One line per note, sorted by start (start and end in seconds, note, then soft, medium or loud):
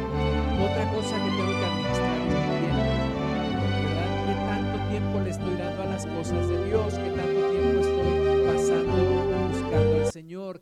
0.00 0.12 C2 soft
0.00 0.11 C3 soft
0.00 0.10 A3 soft
0.00 0.98 A3 medium
0.00 0.98 C4 soft
0.00 0.98 C4 medium
0.00 0.10 A4 soft
0.00 0.53 C5 soft
0.11 0.54 D2 soft
0.11 0.54 D3 medium
0.11 0.96 A3 soft
0.11 0.53 A4 soft
0.11 0.44 F#5 medium
0.45 0.55 G5 medium
0.54 0.98 F#1 soft
0.54 0.98 F#2 soft
0.54 0.97 A4 soft
0.54 0.97 D5 soft
0.54 0.76 F#5 medium
0.77 0.98 A5 medium
0.97 1.83 G1 medium
0.97 1.83 G2 medium
0.97 1.84 G3 medium
0.97 1.39 B3 soft
0.97 2.71 B3 medium
0.97 1.39 D4 soft
0.97 1.41 G4 soft
0.97 1.40 B4 soft
0.97 1.30 B5 medium
1.31 1.41 C6 medium
1.40 1.83 B3 medium
1.40 1.83 D4 medium
1.40 1.83 B4 soft
1.40 1.62 D6 medium
1.62 1.84 B5 medium
1.83 2.25 B1 medium
1.83 2.24 B2 medium
1.83 2.70 F#3 medium
1.83 2.25 F#3 medium
1.83 2.25 D4 medium
1.83 2.24 F#4 medium
1.83 2.25 B4 medium
1.83 2.16 D5 medium
2.16 2.27 E5 medium
2.27 2.71 D2 medium
2.27 2.71 D3 medium
2.27 2.71 F#3 medium
2.27 2.71 D4 medium
2.27 2.70 F#4 medium
2.27 2.70 B4 medium
2.27 2.49 D5 medium
2.49 2.57 E5 medium
2.70 3.15 C2 medium
2.70 3.15 C3 medium
2.70 3.15 A3 medium
2.70 3.14 A3 medium
2.70 4.46 C4 medium
2.70 3.14 C4 medium
2.70 3.14 E4 soft
2.70 3.13 A4 medium
2.70 2.82 F#5 medium
2.82 3.15 E5 medium
3.15 3.59 D2 medium
3.15 3.59 D3 medium
3.15 3.60 F#3 medium
3.15 3.59 A3 medium
3.15 3.59 C4 medium
3.15 3.60 F#4 soft
3.15 3.59 A4 soft
3.15 3.37 D5 medium
3.37 3.58 F#5 medium
3.59 5.16 G1 medium
3.59 5.16 G2 medium
3.59 5.17 G3 medium
3.59 4.04 G3 soft
3.59 4.04 D4 soft
3.59 4.05 G4 soft
3.59 4.03 B4 soft
3.59 4.04 F#5 medium
4.04 5.17 G3 soft
4.04 5.17 D4 soft
4.04 4.36 B4 soft
4.04 5.18 G5 medium
4.39 4.50 C5 soft
4.50 5.17 B3 soft
4.50 4.58 B4 medium
4.72 4.94 C5 soft
4.94 5.28 D5 soft
5.28 5.33 E5 soft
5.39 5.76 G1 soft
5.39 5.76 G2 soft
5.39 5.60 A#3 soft
5.39 5.70 D4 soft
5.39 5.60 G4 soft
5.39 5.60 D5 soft
5.39 5.81 D5 soft
5.39 5.60 G5 soft
5.61 5.82 A#3 soft
5.61 5.82 G4 soft
5.61 5.82 D5 soft
5.61 5.82 G5 soft
5.73 5.78 D#4 soft
5.82 6.20 G1 soft
5.82 6.20 G2 soft
5.82 6.03 A#3 soft
5.82 6.04 D4 soft
5.82 6.04 G4 soft
5.82 6.26 A#4 soft
5.82 6.04 D5 soft
5.82 6.04 G5 soft
6.05 6.26 A#3 soft
6.05 6.15 D#4 soft
6.05 6.25 G4 soft
6.05 6.25 D5 soft
6.05 6.25 G5 soft
6.26 6.63 F1 soft
6.26 6.63 F2 soft
6.26 6.48 B3 soft
6.26 6.58 F4 soft
6.26 6.48 G4 soft
6.26 6.48 D5 soft
6.26 6.69 D5 soft
6.26 6.47 G5 soft
6.48 6.70 B3 soft
6.48 6.69 G4 soft
6.48 6.69 D5 soft
6.48 6.69 G5 soft
6.61 6.71 G4 soft
6.70 7.07 F1 soft
6.70 7.07 F2 soft
6.70 6.91 B3 soft
6.70 6.91 G4 soft
6.70 6.92 G#4 medium
6.70 6.91 D5 soft
6.70 7.56 F5 soft
6.70 6.91 G5 soft
6.91 7.14 B3 soft
6.91 7.12 G4 soft
6.91 7.13 G4 soft
6.91 7.14 D5 soft
6.91 7.13 G5 soft
7.14 7.50 D#2 soft
7.14 7.35 C4 soft
7.14 8.83 G4 medium
7.14 7.35 G4 soft
7.14 7.34 D#5 soft
7.14 7.34 G5 soft
7.35 7.56 C4 soft
7.35 7.56 G4 soft
7.35 7.57 D#5 soft
7.35 7.57 G5 soft
7.57 7.94 D#2 soft
7.57 7.78 C4 soft
7.57 7.78 G4 soft
7.57 7.78 D#5 soft
7.57 7.78 G5 soft
7.57 8.00 G5 soft
7.79 7.99 C4 soft
7.79 7.99 G4 soft
7.79 7.99 D#5 soft
7.79 7.99 G5 soft
8.00 8.37 D#2 medium
8.00 8.21 C4 soft
8.00 8.21 G4 soft
8.00 8.21 D#5 soft
8.00 8.44 D#5 soft
8.00 8.21 G5 soft
8.22 8.42 C4 soft
8.22 8.42 G4 soft
8.22 8.42 D#5 soft
8.22 8.42 G5 soft
8.43 8.80 D#2 medium
8.43 8.64 C4 soft
8.43 8.64 G4 soft
8.43 8.87 C5 soft
8.43 8.64 D#5 soft
8.43 8.64 G5 soft
8.65 8.85 C4 soft
8.65 8.86 G4 soft
8.65 8.86 D#5 soft
8.65 8.86 G5 soft
8.86 9.23 F#1 medium
8.86 9.23 F#2 medium
8.86 9.06 C4 medium
8.86 9.06 D4 soft
8.86 9.18 F#4 medium
8.86 9.28 D5 medium
8.86 9.07 D5 soft
8.86 9.07 A5 soft
9.08 9.29 C4 soft
9.08 9.29 D4 soft
9.08 9.28 D5 soft
9.08 9.28 A5 soft
9.20 9.30 G4 medium
9.29 9.66 F#1 medium
9.29 9.66 F#2 medium
9.29 9.50 C4 soft
9.29 9.50 D4 soft
9.29 9.52 F#4 medium
9.29 9.49 D5 soft
9.29 9.72 D5 medium
9.29 9.49 A5 soft
9.51 9.73 C4 soft
9.51 9.72 D4 soft
9.51 9.74 A4 medium
9.51 9.72 D5 soft
9.51 9.73 A5 soft
9.73 10.10 G1 medium
9.73 10.10 G2 medium
9.73 9.94 A#3 soft
9.73 9.94 D4 soft
9.73 10.06 A#4 medium
9.73 10.11 A#4 soft
9.73 9.94 D5 soft
9.73 9.93 G5 soft
9.95 10.11 A#3 soft
9.95 10.11 D4 soft
9.95 10.11 D5 soft
9.95 10.11 G5 soft
10.07 10.11 C5 medium